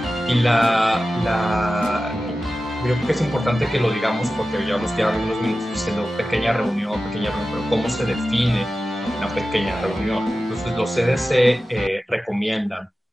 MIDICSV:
0, 0, Header, 1, 7, 480
1, 0, Start_track
1, 0, Key_signature, -1, "minor"
1, 0, Tempo, 601202
1, 30, Time_signature, 4, 2, 24, 8
1, 9479, End_track
2, 0, Start_track
2, 0, Title_t, "Lead electric guitar"
2, 0, Program_c, 0, 29
2, 29, Note_on_c, 0, 77, 100
2, 261, Note_off_c, 0, 77, 0
2, 270, Note_on_c, 0, 74, 102
2, 1196, Note_off_c, 0, 74, 0
2, 1954, Note_on_c, 0, 72, 84
2, 2420, Note_on_c, 0, 74, 97
2, 2441, Note_off_c, 0, 72, 0
2, 2914, Note_off_c, 0, 74, 0
2, 2914, Note_on_c, 0, 72, 104
2, 3383, Note_on_c, 0, 74, 97
2, 3400, Note_off_c, 0, 72, 0
2, 3614, Note_off_c, 0, 74, 0
2, 3624, Note_on_c, 0, 74, 89
2, 5511, Note_off_c, 0, 74, 0
2, 5786, Note_on_c, 0, 69, 93
2, 6266, Note_on_c, 0, 77, 108
2, 6279, Note_off_c, 0, 69, 0
2, 6476, Note_off_c, 0, 77, 0
2, 6485, Note_on_c, 0, 77, 99
2, 6723, Note_off_c, 0, 77, 0
2, 6726, Note_on_c, 0, 74, 99
2, 7199, Note_off_c, 0, 74, 0
2, 7209, Note_on_c, 0, 74, 79
2, 7459, Note_on_c, 0, 69, 75
2, 7465, Note_off_c, 0, 74, 0
2, 7912, Note_off_c, 0, 69, 0
2, 9479, End_track
3, 0, Start_track
3, 0, Title_t, "Distorted electric guitar"
3, 0, Program_c, 1, 30
3, 14, Note_on_c, 1, 53, 105
3, 21, Note_on_c, 1, 60, 110
3, 30, Note_on_c, 1, 65, 97
3, 253, Note_off_c, 1, 53, 0
3, 256, Note_off_c, 1, 60, 0
3, 258, Note_on_c, 1, 50, 91
3, 260, Note_on_c, 1, 57, 104
3, 262, Note_off_c, 1, 65, 0
3, 266, Note_on_c, 1, 62, 101
3, 477, Note_off_c, 1, 50, 0
3, 496, Note_off_c, 1, 57, 0
3, 499, Note_off_c, 1, 62, 0
3, 736, Note_on_c, 1, 60, 98
3, 737, Note_on_c, 1, 53, 89
3, 741, Note_on_c, 1, 65, 113
3, 948, Note_off_c, 1, 53, 0
3, 958, Note_on_c, 1, 53, 87
3, 963, Note_off_c, 1, 60, 0
3, 965, Note_off_c, 1, 65, 0
3, 973, Note_on_c, 1, 60, 108
3, 974, Note_on_c, 1, 65, 99
3, 1438, Note_off_c, 1, 53, 0
3, 1441, Note_on_c, 1, 50, 83
3, 1444, Note_off_c, 1, 60, 0
3, 1447, Note_off_c, 1, 65, 0
3, 1447, Note_on_c, 1, 57, 100
3, 1450, Note_on_c, 1, 62, 101
3, 1918, Note_off_c, 1, 50, 0
3, 1923, Note_off_c, 1, 62, 0
3, 1925, Note_off_c, 1, 57, 0
3, 1928, Note_on_c, 1, 50, 91
3, 1933, Note_on_c, 1, 62, 104
3, 1934, Note_on_c, 1, 57, 102
3, 2403, Note_off_c, 1, 50, 0
3, 2406, Note_on_c, 1, 48, 91
3, 2409, Note_off_c, 1, 57, 0
3, 2409, Note_off_c, 1, 62, 0
3, 2412, Note_on_c, 1, 55, 89
3, 2413, Note_on_c, 1, 60, 111
3, 2646, Note_off_c, 1, 48, 0
3, 2649, Note_off_c, 1, 55, 0
3, 2649, Note_off_c, 1, 60, 0
3, 2651, Note_on_c, 1, 50, 59
3, 2656, Note_on_c, 1, 57, 72
3, 2847, Note_off_c, 1, 50, 0
3, 2850, Note_off_c, 1, 57, 0
3, 2885, Note_on_c, 1, 55, 84
3, 2887, Note_on_c, 1, 62, 95
3, 2897, Note_on_c, 1, 67, 110
3, 3357, Note_on_c, 1, 50, 81
3, 3359, Note_off_c, 1, 62, 0
3, 3360, Note_off_c, 1, 55, 0
3, 3364, Note_on_c, 1, 57, 105
3, 3369, Note_on_c, 1, 62, 100
3, 3371, Note_off_c, 1, 67, 0
3, 3839, Note_off_c, 1, 50, 0
3, 3839, Note_off_c, 1, 57, 0
3, 3842, Note_on_c, 1, 53, 96
3, 3842, Note_on_c, 1, 60, 94
3, 3847, Note_off_c, 1, 62, 0
3, 3853, Note_on_c, 1, 65, 96
3, 4081, Note_off_c, 1, 60, 0
3, 4083, Note_off_c, 1, 53, 0
3, 4085, Note_on_c, 1, 57, 105
3, 4088, Note_off_c, 1, 65, 0
3, 4092, Note_on_c, 1, 64, 88
3, 4095, Note_on_c, 1, 69, 106
3, 4565, Note_off_c, 1, 57, 0
3, 4568, Note_off_c, 1, 64, 0
3, 4570, Note_off_c, 1, 69, 0
3, 4575, Note_on_c, 1, 53, 87
3, 4582, Note_on_c, 1, 60, 98
3, 4585, Note_on_c, 1, 65, 97
3, 5036, Note_off_c, 1, 60, 0
3, 5046, Note_on_c, 1, 60, 84
3, 5051, Note_off_c, 1, 53, 0
3, 5053, Note_off_c, 1, 65, 0
3, 5057, Note_on_c, 1, 67, 89
3, 5063, Note_on_c, 1, 72, 105
3, 5286, Note_off_c, 1, 60, 0
3, 5291, Note_off_c, 1, 67, 0
3, 5294, Note_off_c, 1, 72, 0
3, 5527, Note_on_c, 1, 55, 91
3, 5531, Note_on_c, 1, 62, 94
3, 5538, Note_on_c, 1, 67, 109
3, 5767, Note_off_c, 1, 55, 0
3, 5769, Note_off_c, 1, 62, 0
3, 5769, Note_on_c, 1, 50, 102
3, 5773, Note_off_c, 1, 67, 0
3, 5781, Note_on_c, 1, 57, 97
3, 5784, Note_on_c, 1, 62, 96
3, 6249, Note_off_c, 1, 50, 0
3, 6255, Note_off_c, 1, 57, 0
3, 6256, Note_off_c, 1, 62, 0
3, 6258, Note_on_c, 1, 48, 93
3, 6263, Note_on_c, 1, 55, 102
3, 6268, Note_on_c, 1, 60, 111
3, 6493, Note_off_c, 1, 48, 0
3, 6494, Note_off_c, 1, 55, 0
3, 6497, Note_on_c, 1, 57, 77
3, 6498, Note_off_c, 1, 60, 0
3, 6498, Note_on_c, 1, 50, 62
3, 6692, Note_off_c, 1, 57, 0
3, 6693, Note_off_c, 1, 50, 0
3, 6740, Note_on_c, 1, 55, 98
3, 6747, Note_on_c, 1, 62, 97
3, 6755, Note_on_c, 1, 67, 98
3, 7215, Note_off_c, 1, 55, 0
3, 7217, Note_on_c, 1, 50, 90
3, 7219, Note_off_c, 1, 62, 0
3, 7223, Note_off_c, 1, 67, 0
3, 7225, Note_on_c, 1, 57, 93
3, 7232, Note_on_c, 1, 62, 99
3, 7695, Note_off_c, 1, 50, 0
3, 7699, Note_off_c, 1, 57, 0
3, 7701, Note_on_c, 1, 53, 89
3, 7702, Note_off_c, 1, 62, 0
3, 7704, Note_on_c, 1, 60, 98
3, 7711, Note_on_c, 1, 65, 96
3, 7934, Note_off_c, 1, 60, 0
3, 7937, Note_off_c, 1, 53, 0
3, 7937, Note_on_c, 1, 57, 94
3, 7942, Note_off_c, 1, 65, 0
3, 7948, Note_on_c, 1, 64, 94
3, 7955, Note_on_c, 1, 69, 106
3, 8413, Note_on_c, 1, 53, 86
3, 8416, Note_off_c, 1, 57, 0
3, 8422, Note_off_c, 1, 64, 0
3, 8422, Note_on_c, 1, 60, 101
3, 8426, Note_off_c, 1, 69, 0
3, 8430, Note_on_c, 1, 65, 94
3, 8896, Note_off_c, 1, 53, 0
3, 8900, Note_off_c, 1, 60, 0
3, 8904, Note_off_c, 1, 65, 0
3, 8912, Note_on_c, 1, 60, 84
3, 8916, Note_on_c, 1, 67, 106
3, 8918, Note_on_c, 1, 72, 111
3, 9145, Note_off_c, 1, 60, 0
3, 9147, Note_off_c, 1, 67, 0
3, 9148, Note_off_c, 1, 72, 0
3, 9394, Note_on_c, 1, 55, 98
3, 9404, Note_on_c, 1, 62, 91
3, 9408, Note_on_c, 1, 67, 95
3, 9479, Note_off_c, 1, 55, 0
3, 9479, Note_off_c, 1, 62, 0
3, 9479, Note_off_c, 1, 67, 0
3, 9479, End_track
4, 0, Start_track
4, 0, Title_t, "Picked electric bass"
4, 0, Program_c, 2, 34
4, 25, Note_on_c, 2, 41, 103
4, 249, Note_off_c, 2, 41, 0
4, 269, Note_on_c, 2, 38, 98
4, 491, Note_off_c, 2, 38, 0
4, 742, Note_on_c, 2, 41, 112
4, 966, Note_off_c, 2, 41, 0
4, 983, Note_on_c, 2, 41, 92
4, 1430, Note_off_c, 2, 41, 0
4, 1474, Note_on_c, 2, 38, 86
4, 1915, Note_off_c, 2, 38, 0
4, 1943, Note_on_c, 2, 38, 94
4, 2389, Note_off_c, 2, 38, 0
4, 2432, Note_on_c, 2, 36, 103
4, 2649, Note_off_c, 2, 36, 0
4, 2662, Note_on_c, 2, 38, 84
4, 2884, Note_off_c, 2, 38, 0
4, 2894, Note_on_c, 2, 43, 88
4, 3344, Note_off_c, 2, 43, 0
4, 3399, Note_on_c, 2, 38, 88
4, 3837, Note_off_c, 2, 38, 0
4, 3863, Note_on_c, 2, 41, 93
4, 4084, Note_off_c, 2, 41, 0
4, 4107, Note_on_c, 2, 45, 92
4, 4551, Note_off_c, 2, 45, 0
4, 4587, Note_on_c, 2, 41, 98
4, 5032, Note_off_c, 2, 41, 0
4, 5069, Note_on_c, 2, 48, 97
4, 5288, Note_off_c, 2, 48, 0
4, 5545, Note_on_c, 2, 43, 97
4, 5767, Note_off_c, 2, 43, 0
4, 5788, Note_on_c, 2, 38, 95
4, 6234, Note_off_c, 2, 38, 0
4, 6262, Note_on_c, 2, 36, 98
4, 6485, Note_off_c, 2, 36, 0
4, 6499, Note_on_c, 2, 38, 81
4, 6725, Note_off_c, 2, 38, 0
4, 6755, Note_on_c, 2, 43, 100
4, 7199, Note_off_c, 2, 43, 0
4, 7224, Note_on_c, 2, 38, 92
4, 7674, Note_off_c, 2, 38, 0
4, 7721, Note_on_c, 2, 41, 92
4, 7938, Note_off_c, 2, 41, 0
4, 7961, Note_on_c, 2, 45, 98
4, 8404, Note_off_c, 2, 45, 0
4, 8442, Note_on_c, 2, 41, 90
4, 8885, Note_off_c, 2, 41, 0
4, 8928, Note_on_c, 2, 48, 89
4, 9144, Note_off_c, 2, 48, 0
4, 9395, Note_on_c, 2, 43, 91
4, 9479, Note_off_c, 2, 43, 0
4, 9479, End_track
5, 0, Start_track
5, 0, Title_t, "Muted distorted electric guitar strokes"
5, 487, Note_on_c, 9, 29, 67
5, 567, Note_off_c, 9, 29, 0
5, 5298, Note_on_c, 9, 29, 54
5, 5378, Note_off_c, 9, 29, 0
5, 9156, Note_on_c, 9, 29, 52
5, 9236, Note_off_c, 9, 29, 0
5, 9479, End_track
6, 0, Start_track
6, 0, Title_t, "Muted picked electric bass strokes"
6, 498, Note_on_c, 9, 29, 45
6, 578, Note_off_c, 9, 29, 0
6, 5308, Note_on_c, 9, 29, 36
6, 5388, Note_off_c, 9, 29, 0
6, 9154, Note_on_c, 9, 29, 40
6, 9234, Note_off_c, 9, 29, 0
6, 9479, End_track
7, 0, Start_track
7, 0, Title_t, "Drums"
7, 24, Note_on_c, 9, 46, 67
7, 27, Note_on_c, 9, 36, 104
7, 104, Note_off_c, 9, 46, 0
7, 107, Note_off_c, 9, 36, 0
7, 494, Note_on_c, 9, 38, 123
7, 497, Note_on_c, 9, 46, 64
7, 508, Note_on_c, 9, 39, 105
7, 573, Note_off_c, 9, 38, 0
7, 577, Note_off_c, 9, 46, 0
7, 587, Note_off_c, 9, 39, 0
7, 977, Note_on_c, 9, 46, 54
7, 979, Note_on_c, 9, 36, 82
7, 1057, Note_off_c, 9, 46, 0
7, 1059, Note_off_c, 9, 36, 0
7, 1220, Note_on_c, 9, 36, 90
7, 1300, Note_off_c, 9, 36, 0
7, 1456, Note_on_c, 9, 38, 71
7, 1466, Note_on_c, 9, 39, 88
7, 1536, Note_off_c, 9, 38, 0
7, 1546, Note_off_c, 9, 39, 0
7, 1700, Note_on_c, 9, 45, 87
7, 1780, Note_off_c, 9, 45, 0
7, 1816, Note_on_c, 9, 43, 77
7, 1896, Note_off_c, 9, 43, 0
7, 1936, Note_on_c, 9, 46, 59
7, 1938, Note_on_c, 9, 36, 104
7, 2016, Note_off_c, 9, 46, 0
7, 2018, Note_off_c, 9, 36, 0
7, 2416, Note_on_c, 9, 38, 113
7, 2419, Note_on_c, 9, 46, 61
7, 2496, Note_off_c, 9, 38, 0
7, 2499, Note_off_c, 9, 46, 0
7, 2892, Note_on_c, 9, 46, 53
7, 2898, Note_on_c, 9, 36, 96
7, 2971, Note_off_c, 9, 46, 0
7, 2978, Note_off_c, 9, 36, 0
7, 3379, Note_on_c, 9, 38, 103
7, 3383, Note_on_c, 9, 46, 58
7, 3459, Note_off_c, 9, 38, 0
7, 3463, Note_off_c, 9, 46, 0
7, 3861, Note_on_c, 9, 46, 54
7, 3862, Note_on_c, 9, 36, 100
7, 3941, Note_off_c, 9, 46, 0
7, 3942, Note_off_c, 9, 36, 0
7, 4104, Note_on_c, 9, 36, 110
7, 4184, Note_off_c, 9, 36, 0
7, 4342, Note_on_c, 9, 38, 114
7, 4345, Note_on_c, 9, 46, 57
7, 4422, Note_off_c, 9, 38, 0
7, 4425, Note_off_c, 9, 46, 0
7, 4586, Note_on_c, 9, 36, 105
7, 4666, Note_off_c, 9, 36, 0
7, 4830, Note_on_c, 9, 46, 60
7, 4910, Note_off_c, 9, 46, 0
7, 5067, Note_on_c, 9, 36, 106
7, 5147, Note_off_c, 9, 36, 0
7, 5302, Note_on_c, 9, 38, 95
7, 5305, Note_on_c, 9, 46, 53
7, 5382, Note_off_c, 9, 38, 0
7, 5385, Note_off_c, 9, 46, 0
7, 5545, Note_on_c, 9, 36, 104
7, 5625, Note_off_c, 9, 36, 0
7, 5786, Note_on_c, 9, 46, 60
7, 5787, Note_on_c, 9, 36, 106
7, 5866, Note_off_c, 9, 46, 0
7, 5867, Note_off_c, 9, 36, 0
7, 6032, Note_on_c, 9, 38, 34
7, 6112, Note_off_c, 9, 38, 0
7, 6272, Note_on_c, 9, 38, 115
7, 6275, Note_on_c, 9, 46, 68
7, 6351, Note_off_c, 9, 38, 0
7, 6355, Note_off_c, 9, 46, 0
7, 6756, Note_on_c, 9, 36, 105
7, 6770, Note_on_c, 9, 46, 63
7, 6836, Note_off_c, 9, 36, 0
7, 6849, Note_off_c, 9, 46, 0
7, 7238, Note_on_c, 9, 38, 108
7, 7242, Note_on_c, 9, 46, 57
7, 7318, Note_off_c, 9, 38, 0
7, 7321, Note_off_c, 9, 46, 0
7, 7722, Note_on_c, 9, 36, 101
7, 7732, Note_on_c, 9, 46, 62
7, 7801, Note_off_c, 9, 36, 0
7, 7812, Note_off_c, 9, 46, 0
7, 7959, Note_on_c, 9, 36, 117
7, 8039, Note_off_c, 9, 36, 0
7, 8197, Note_on_c, 9, 38, 113
7, 8200, Note_on_c, 9, 46, 59
7, 8276, Note_off_c, 9, 38, 0
7, 8280, Note_off_c, 9, 46, 0
7, 8440, Note_on_c, 9, 36, 113
7, 8519, Note_off_c, 9, 36, 0
7, 8682, Note_on_c, 9, 46, 55
7, 8761, Note_off_c, 9, 46, 0
7, 8921, Note_on_c, 9, 36, 105
7, 9001, Note_off_c, 9, 36, 0
7, 9151, Note_on_c, 9, 38, 102
7, 9155, Note_on_c, 9, 46, 52
7, 9231, Note_off_c, 9, 38, 0
7, 9234, Note_off_c, 9, 46, 0
7, 9398, Note_on_c, 9, 36, 105
7, 9478, Note_off_c, 9, 36, 0
7, 9479, End_track
0, 0, End_of_file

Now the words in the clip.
Y la, la, yo creo que es importante que lo digamos porque llevamos ya algunos minutos diciendo pequeña reunión, pequeña reunión, pero ¿cómo se define una pequeña reunión? Entonces, los CDC eh, recomiendan